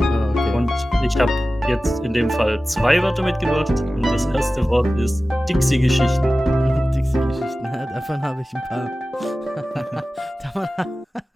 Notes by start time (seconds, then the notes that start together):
0.00 C#2 C#4 F4 G#4 G#5 D#6
0.34 C#4 F4 G#4 F5 C#6
0.68 F5 C#6
0.92 G#1 F5 C6
1.15 C#4 F4 G#4
1.27 C#5 A#5
1.62 D5 A5
1.84 D2 D4 E4 A4
2.21 D4 E4 A4
2.30 A5
2.34 D5
2.76 A1 D5 A5
2.99 C5 A5
3.22 D5 G5
3.45 D4 E4 A4 D5 A5
3.69 G1 B3 D4 G4
4.03 B3 D4 E4 D5 B5
4.37 C5 A5
4.62 D2
4.84 G3 D4 G4
5.30 C5 G5
5.54 C2 C4 F4 G4
5.89 C4 F4 G4
5.99 C5 F5
6.23 G4 E5
6.30 E5
6.39 E5
6.46 C2 C4 E4 G4 E5
6.53 E5
6.61 E5
6.70 E5
6.77 E5
7.14 C4 E4 G4
7.36 C4 F4 G4
7.42 F5
7.64 G5
7.72 G5
7.79 G5
7.87 G5
7.94 G5
8.03 G5
8.10 G5
8.23 A5
8.55 G5
8.63 G5
8.70 G5
8.75 C4 F4 G4 G5
8.86 G5
8.92 G5
9.01 G5
9.13 C5
9.20 A3 D4 F4
9.25 D5
9.46 D5
9.55 D5
9.63 D5
9.71 D5
9.78 D5
9.87 D5
9.94 D5
10.03 D5
10.18 F5
10.64 F5
10.84 A3 D4 F4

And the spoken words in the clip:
Ah, okay. Und ich habe jetzt in dem Fall zwei Wörter mitgebracht und das Mhm. erste Wort ist Dixie-Geschichten. Dixie-Geschichten, ja, davon habe ich ein paar. davon